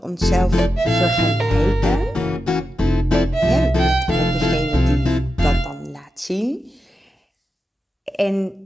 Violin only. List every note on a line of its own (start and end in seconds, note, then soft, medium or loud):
0.58 0.66 D5 medium
0.77 0.87 E5 medium
0.89 1.42 F5 loud
1.40 2.03 A#4 medium
3.14 3.22 D5 medium
3.33 3.62 E5 medium
3.79 4.08 G5 loud
4.12 5.03 F5 medium
5.40 5.57 F5 medium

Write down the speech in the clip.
onszelf vergelijken hè, met, met degene die dat dan laat zien. En